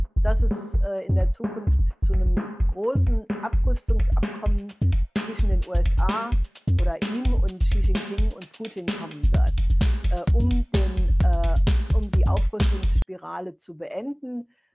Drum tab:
HH |--x---xx--x---x-|--x---x---x---x-|--x---x---x---x-|--x---x---x---x-|
SH |xx-xxx-xxx--xx--|xx-xxx-xxx--xx--|xx-xxx-xxx--xx--|xx-xxx-xxx--xx--|
SD |----o-------o---|----o-------o---|----o-------o---|----o-------o---|
BD |----------------|----------------|----------------|----------------|

HH |--x---x-x-x---x-|--x---x---x---x-|--x---x---x---x-|
SH |xx-xxx-xxx-xxx-x|xx-xxx-xxx--xx--|xx-xxx-xxx--xx--|
SD |----o-------o---|----o-------o---|----o-------o---|
BD |----------------|o---o---o---o---|o---o-o-o---o---|